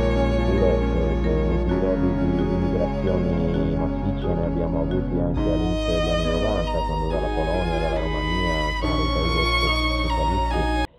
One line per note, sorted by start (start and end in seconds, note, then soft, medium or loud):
0.00 1.72 A#1 loud
0.00 1.73 A#2 medium
0.00 1.26 D#3 medium
0.00 0.38 F3 medium
0.00 1.68 G#3 medium
0.00 0.16 C#4 medium
0.00 0.58 G#4 medium
0.00 1.67 C#5 loud
0.14 0.50 C#4 medium
0.14 0.27 G#5 medium
0.35 0.72 F3 medium
0.35 0.49 G#5 medium
0.58 0.94 G#4 medium
0.58 0.71 A#4 loud
0.82 1.17 C#4 medium
1.02 1.40 F3 medium
1.02 1.15 C#5 medium
1.24 1.48 D#3 medium
1.24 1.38 A#4 loud
1.49 1.71 F3 medium
1.68 5.35 F#1 medium
1.68 3.50 F#2 medium
1.68 5.11 G#3 medium
1.68 1.84 F#4 medium
1.68 5.10 C#5 medium
1.95 2.31 C#3 medium
2.17 2.54 C#4 medium
2.39 2.53 F#4 medium
2.39 2.77 G#4 medium
2.62 2.99 C#4 medium
2.62 2.76 G#5 medium
2.83 3.22 C#3 medium
2.83 2.98 G#5 medium
3.07 3.32 B2 medium
3.07 3.21 F#4 medium
3.33 3.69 C#3 medium
3.54 5.33 F#2 medium
3.54 3.68 F#4 medium
3.77 4.15 C#4 medium
3.77 3.91 G#5 medium
3.99 4.37 C#3 medium
3.99 4.13 G#5 medium
4.22 4.36 F#4 loud
4.22 4.60 G#4 medium
4.46 4.82 C#4 medium
4.68 5.06 C#3 soft
4.68 4.82 C#5 medium
4.91 5.15 B2 medium
4.91 5.05 F#4 medium
5.15 5.37 C#3 medium
5.35 8.84 G#1 medium
5.35 8.79 G#2 medium
5.35 5.49 G#4 medium
5.35 6.68 D#5 loud
5.59 5.72 F#5 medium
5.80 5.93 D#5 medium
6.02 6.15 F#5 medium
6.25 7.64 B3 medium
6.25 6.38 G#4 medium
6.46 6.59 F#5 medium
6.67 7.12 A#5 medium
6.89 7.02 B4 medium
7.10 8.79 F#3 medium
7.10 7.56 D#4 medium
7.10 7.24 G#4 medium
7.10 8.80 G#4 medium
7.10 7.98 G#5 medium
7.32 7.45 F#5 medium
7.54 7.98 F4 medium
7.54 7.67 B4 medium
7.76 7.89 D#5 medium
7.97 8.82 D#4 medium
7.97 8.11 G#4 medium
7.97 8.83 B5 loud
8.82 10.85 A#1 medium
8.82 9.26 C#4 medium
8.82 8.95 D#4 medium
8.82 10.12 C#6 loud
9.03 9.16 C#5 medium
9.25 9.69 F4 medium
9.25 9.38 A#4 medium
9.46 9.59 C#5 medium
9.67 9.80 D#4 medium
9.67 10.12 D#4 medium
9.67 10.85 D#4 medium
9.89 10.01 C#5 medium
10.10 10.53 C#4 medium
10.10 10.53 A#5 loud
10.32 10.45 F#4 medium
10.51 10.85 D#4 medium
10.51 10.66 D#4 medium
10.51 10.85 F#4 medium
10.51 10.85 D#5 medium
10.51 10.85 G#5 loud
10.75 10.85 C#5 medium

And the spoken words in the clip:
eppure eh, di, di, episodi di, di, migrazioni massicce ne abbiamo avuti anche all'inizio degli anni 90, quando dalla Polonia, dalla Romania, insomma dai paesi ex socialisti